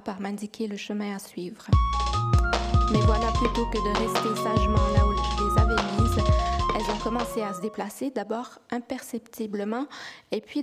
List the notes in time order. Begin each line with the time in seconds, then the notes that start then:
1.73 A#1 C#3 G#3 A#3 F4 C#6, kick, closed hi-hat
1.93 G#5, closed hi-hat
2.00 closed hi-hat
2.06 closed hi-hat
2.13 A#2 D#6, closed hi-hat
2.33 A#1 F5, kick, closed hi-hat
2.43 F6
2.54 clap, closed hi-hat
2.59 closed hi-hat
2.64 closed hi-hat
2.69 closed hi-hat
2.74 A#1 D#6, kick, closed hi-hat
2.81 closed hi-hat
2.88 closed hi-hat
2.94 A#2 D#5 C#6, closed hi-hat
3.01 A#1, kick, closed hi-hat
3.08 closed hi-hat
3.15 F5, closed hi-hat
3.21 closed hi-hat
3.28 closed hi-hat
3.35 F#1 F#3 F#4 C6, closed hi-hat
3.45 cross-stick
3.55 A#5, closed hi-hat
3.75 C6, closed hi-hat
3.95 C#5, clap, closed hi-hat
4.06 C#6
4.16 D#6, clap, closed hi-hat
4.26 closed hi-hat
4.36 D#5 C#6, closed hi-hat
4.57 C#2, kick, closed hi-hat
4.77 F#1 C#5, kick, open hi-hat
4.97 A#1 G#3 F4 C#6, kick, closed hi-hat
5.17 G#5, closed hi-hat
5.24 closed hi-hat
5.31 closed hi-hat
5.37 D#6, closed hi-hat
5.58 A#1 F5, kick, closed hi-hat
5.68 F6
5.78 clap, closed hi-hat
5.83 closed hi-hat
5.88 closed hi-hat
5.93 closed hi-hat
5.98 F2 D#6, kick, closed hi-hat
6.05 closed hi-hat
6.12 closed hi-hat
6.19 A#1 D#5 C#6, closed hi-hat
6.25 A#1, kick, closed hi-hat
6.32 closed hi-hat
6.39 F5, closed hi-hat
6.46 C#2, closed hi-hat
6.53 closed hi-hat
6.59 D#1 D#3 F#3 C6, closed hi-hat
6.69 cross-stick
6.79 A#5, closed hi-hat
6.85 closed hi-hat
6.90 clap, closed hi-hat
6.95 closed hi-hat
7.00 F#1 C6, closed hi-hat
7.20 C#5, clap, closed hi-hat
7.30 C#6
7.40 D#6
7.60 D#5 C#6
8.01 F5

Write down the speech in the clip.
par m'indiquer le chemin à suivre. Mais voilà, plutôt que de rester sagement là où je les avais mises, elles ont commencé à se déplacer, d'abord imperceptiblement, et puis